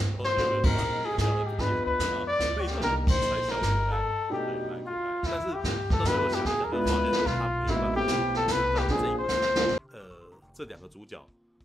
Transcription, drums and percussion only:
0.24 snare
0.37 brush sweep, kick, snare
0.64 kick, ride
0.78 hi-hat pedal
1.18 kick, snare, hi-hat pedal
1.59 brush sweep, kick, snare
1.99 kick, snare, hi-hat pedal
2.40 kick, snare, hi-hat pedal
2.67 snare
2.81 brush sweep, kick, snare
3.07 kick, ride
3.22 hi-hat pedal
3.48 snare
3.62 kick, snare, hi-hat pedal
5.23 brush sweep, kick, snare
5.64 kick, snare, hi-hat pedal
5.90 kick, snare
6.04 kick, snare, hi-hat pedal
6.31 snare
6.45 brush sweep, kick, snare
6.86 kick, snare, hi-hat pedal
7.13 snare
7.26 kick, snare
7.67 brush sweep, kick, snare
8.07 kick, snare, hi-hat pedal
8.35 snare
8.48 kick, snare, hi-hat pedal
8.75 snare
8.88 brush sweep, kick, snare
9.29 snare, hi-hat pedal
9.42 snare
9.56 snare
9.69 snare

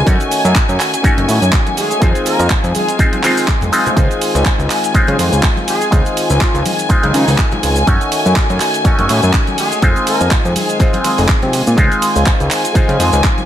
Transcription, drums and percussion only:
0.07 kick, closed hi-hat, maracas, shaker
0.20 closed hi-hat, maracas, shaker
0.31 open hi-hat, shaker
0.45 closed hi-hat, maracas, shaker
0.55 kick, clap, closed hi-hat, maracas, shaker
0.68 closed hi-hat, maracas, shaker
0.80 clap, open hi-hat, shaker
0.94 closed hi-hat, maracas, shaker
1.04 kick, closed hi-hat, shaker, maracas
1.18 closed hi-hat, high conga, maracas
1.29 open hi-hat, shaker
1.42 closed hi-hat, shaker, maracas
1.52 kick, clap, closed hi-hat, maracas, shaker
1.67 closed hi-hat, high conga, maracas
1.77 open hi-hat, shaker
1.91 closed hi-hat, maracas, shaker
2.02 kick, closed hi-hat, shaker, maracas
2.15 closed hi-hat, shaker, maracas
2.26 open hi-hat, shaker
2.40 closed hi-hat, shaker, maracas
2.50 kick, clap, closed hi-hat, shaker
2.64 closed hi-hat, shaker, maracas
2.75 open hi-hat, high conga, shaker
2.88 closed hi-hat, shaker, maracas
2.99 kick, closed hi-hat, shaker, maracas
3.13 closed hi-hat, high conga, maracas
3.23 clap, open hi-hat, shaker
3.37 open hi-hat, maracas, shaker
3.48 kick, clap, maracas, shaker
3.61 closed hi-hat, high conga, low conga, maracas, shaker
3.73 open hi-hat, shaker
3.86 closed hi-hat, low conga, maracas, shaker
3.97 kick, closed hi-hat, maracas, shaker
4.11 closed hi-hat, maracas, shaker
4.22 open hi-hat, ride, shaker
4.35 closed hi-hat, maracas, shaker
4.45 kick, clap, closed hi-hat, maracas, shaker
4.59 closed hi-hat, maracas, shaker
4.70 clap, open hi-hat, ride, shaker
4.84 closed hi-hat, shaker, maracas
4.94 kick, closed hi-hat, maracas, shaker
5.07 closed hi-hat, high conga, maracas
5.19 open hi-hat, ride, shaker
5.33 closed hi-hat, maracas, shaker
5.43 kick, clap, closed hi-hat, shaker, maracas
5.57 closed hi-hat, high conga, maracas
5.68 open hi-hat, ride, shaker
5.81 closed hi-hat, maracas, shaker
5.92 kick, closed hi-hat, maracas, shaker
6.05 closed hi-hat, maracas, shaker
6.17 open hi-hat, ride, shaker
6.30 closed hi-hat, maracas, shaker
6.41 kick, clap, closed hi-hat, maracas, shaker
6.55 closed hi-hat, maracas, shaker
6.66 open hi-hat, ride, high conga, shaker
6.79 closed hi-hat, maracas, shaker
6.89 kick, closed hi-hat, maracas, shaker
7.03 closed hi-hat, high conga, maracas
7.14 open hi-hat, ride, shaker
7.28 open hi-hat, shaker, maracas
7.38 kick, clap, closed hi-hat, maracas, shaker
7.51 closed hi-hat, high conga, low conga, maracas
7.63 open hi-hat, ride, shaker
7.76 closed hi-hat, maracas, shaker
7.87 kick, closed hi-hat, maracas, shaker
8.01 closed hi-hat, maracas, shaker
8.12 open hi-hat, ride, shaker
8.26 closed hi-hat, shaker, maracas
8.36 kick, clap, closed hi-hat, maracas, shaker
8.50 closed hi-hat, maracas, shaker
8.60 clap, open hi-hat, ride, shaker
8.74 closed hi-hat, shaker, maracas
8.85 kick, closed hi-hat, maracas, shaker
8.99 closed hi-hat, high conga, maracas
9.09 open hi-hat, ride, shaker
9.23 closed hi-hat, shaker, maracas
9.33 kick, clap, closed hi-hat, maracas, shaker
9.47 closed hi-hat, high conga, maracas
9.58 open hi-hat, ride, shaker
9.72 closed hi-hat, shaker, maracas
9.82 kick, closed hi-hat, shaker, maracas
9.96 closed hi-hat, shaker, maracas
10.07 open hi-hat, ride, shaker
10.21 closed hi-hat, maracas, shaker
10.31 kick, clap, closed hi-hat, maracas, shaker
10.45 closed hi-hat, maracas, shaker
10.56 open hi-hat, ride, high conga, shaker
10.69 closed hi-hat, maracas, shaker
10.80 kick, closed hi-hat, maracas, shaker
10.93 closed hi-hat, high conga, maracas
11.04 open hi-hat, ride, shaker
11.18 open hi-hat, maracas, shaker
11.28 kick, clap, closed hi-hat, maracas, shaker
11.42 closed hi-hat, high conga, low conga, maracas
11.53 open hi-hat, ride, shaker
11.67 closed hi-hat, maracas, shaker
11.78 kick, closed hi-hat, shaker, maracas
11.91 closed hi-hat, maracas, shaker
12.02 open hi-hat, ride, shaker
12.16 closed hi-hat, maracas, shaker
12.26 kick, clap, closed hi-hat, maracas, shaker
12.40 closed hi-hat, maracas, shaker
12.51 clap, open hi-hat, ride, shaker
12.65 closed hi-hat, maracas, shaker
12.75 kick, closed hi-hat, maracas, shaker
12.88 closed hi-hat, high conga, maracas
13.00 open hi-hat, ride, shaker
13.13 closed hi-hat, maracas, shaker
13.24 kick, clap, closed hi-hat, maracas, shaker
13.38 closed hi-hat, high conga, maracas

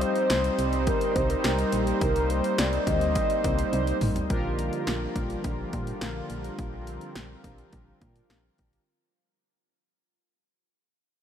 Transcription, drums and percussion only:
0.01 closed hi-hat
0.16 closed hi-hat
0.30 snare, closed hi-hat
0.44 closed hi-hat
0.59 closed hi-hat
0.73 closed hi-hat
0.87 kick, closed hi-hat
1.01 closed hi-hat
1.16 kick, closed hi-hat
1.30 closed hi-hat
1.44 snare, closed hi-hat
1.59 closed hi-hat
1.72 closed hi-hat
1.87 closed hi-hat
2.01 kick, closed hi-hat
2.16 closed hi-hat
2.30 closed hi-hat
2.44 closed hi-hat
2.58 snare, closed hi-hat
2.73 closed hi-hat
2.87 kick, closed hi-hat
3.01 closed hi-hat
3.15 kick, closed hi-hat
3.30 closed hi-hat
3.44 kick, closed hi-hat
3.59 closed hi-hat
3.73 closed hi-hat, high tom
3.87 closed hi-hat
4.01 mid tom, open hi-hat
4.16 closed hi-hat, floor tom
4.30 kick, closed hi-hat
4.59 closed hi-hat
4.73 closed hi-hat
4.87 snare, closed hi-hat
5.16 kick, closed hi-hat
5.30 closed hi-hat
5.44 kick, closed hi-hat
5.73 kick, closed hi-hat
5.87 closed hi-hat
6.01 snare, closed hi-hat
6.30 closed hi-hat
6.44 closed hi-hat
6.59 kick, closed hi-hat
6.87 closed hi-hat
7.01 closed hi-hat
7.15 snare, closed hi-hat
7.44 kick, closed hi-hat
7.58 closed hi-hat
7.73 kick, closed hi-hat
8.01 kick, closed hi-hat
8.16 closed hi-hat
8.30 snare, closed hi-hat
8.58 kick, closed hi-hat
8.73 closed hi-hat

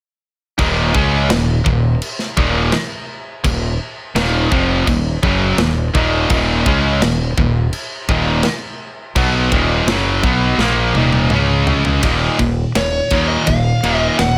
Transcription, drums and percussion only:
0.59 kick, crash
0.95 kick
1.30 snare, crash
1.66 kick
2.02 crash
2.19 snare
2.37 kick
2.72 snare, crash
3.44 kick, crash
4.16 snare, crash
4.52 kick
4.87 kick, crash
5.23 kick
5.58 snare, crash
5.95 kick
6.30 kick, crash
6.66 kick
7.02 snare, crash
7.38 kick
7.73 crash
8.09 kick
8.43 snare, crash
9.16 kick, crash
9.52 kick
9.88 snare, crash
10.24 kick
10.59 snare
10.95 high tom
11.13 high tom
11.30 mid tom
11.67 floor tom
11.85 floor tom
12.03 kick, ride
12.39 kick, ride
12.75 snare, ride
13.10 kick, ride
13.47 kick, ride
13.84 ride
14.19 snare, ride

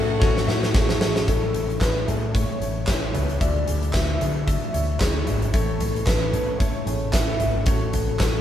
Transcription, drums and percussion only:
0.22 kick, snare
0.37 snare
0.48 snare
0.63 snare
0.74 kick, snare
0.89 snare
1.01 snare
1.16 snare
1.28 kick, closed hi-hat
1.54 closed hi-hat
1.70 closed hi-hat
1.81 kick, snare, clap, closed hi-hat
2.08 closed hi-hat, floor tom
2.35 kick, closed hi-hat
2.62 closed hi-hat
2.87 kick, snare, clap, closed hi-hat
3.14 closed hi-hat, floor tom
3.29 closed hi-hat
3.41 kick, closed hi-hat
3.68 closed hi-hat
3.83 closed hi-hat
3.93 kick, snare, clap, closed hi-hat
4.21 closed hi-hat, floor tom
4.48 kick, closed hi-hat
4.74 closed hi-hat
5.00 kick, snare, clap, closed hi-hat
5.27 closed hi-hat, floor tom
5.42 closed hi-hat
5.54 kick, closed hi-hat
5.80 closed hi-hat, floor tom
5.96 closed hi-hat
6.07 kick, snare, clap, closed hi-hat
6.33 closed hi-hat, floor tom
6.60 kick, closed hi-hat
6.87 closed hi-hat
7.13 kick, snare, clap, closed hi-hat
7.40 closed hi-hat, floor tom
7.66 kick, closed hi-hat
7.93 closed hi-hat, floor tom
8.19 kick, snare, clap, closed hi-hat

